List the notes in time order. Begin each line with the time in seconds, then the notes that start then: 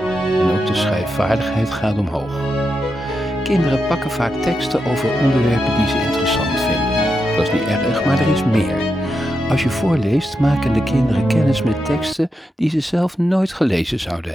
0.01 F#1 F#2 F#4 C#5 D#5 A5
0.51 G#1 G#2 C5 D#5 G#5
0.77 D#4
1.01 C#2 C#3 C#4 C#5 E5 G#5
2.09 C#2 C#3 E4 G#4
2.34 C#5
2.58 G#4
2.82 B4
3.08 C2 C3 D#4 G#4 A4
3.34 G#4
3.58 D#4 F#4 G#4 D#5
3.83 G#4
4.06 C2 C3 D#4 G#4
4.30 F#4 F#5
4.56 D#4
4.80 G#4 E5
5.04 C#2 C#3 E4 F#4 G#4 D#5
5.30 C#5
5.54 E4 G#4 G#5
5.79 D#4
6.02 C#2 C#3 C#4 E4 A4 E5
6.26 A5
6.51 B1 B2 D#4 G#4 G#5
6.90 G#5
7.01 A1 A2 C#4 A4 F#5
7.26 D#5
7.51 G#1 G#2 B3 E4 B4 E5
7.89 C#5
8.00 F#1 F#2 C#4 F#4 A4 D#5
8.26 C#5
8.53 F#1 F#2 D#4 G#4 C5
8.80 D#5
9.06 E1 E2 C#4 E4 G#4 E5
9.60 G#2
9.87 F#2
10.14 G#4
10.39 C#2 C#3 C#4
10.65 E4
10.91 B1 B2 B3
11.15 A1 A2 A3 C5
11.40 G#1 G#2 G#3
11.65 D#2 D#3 D#4 G#4
11.91 F#4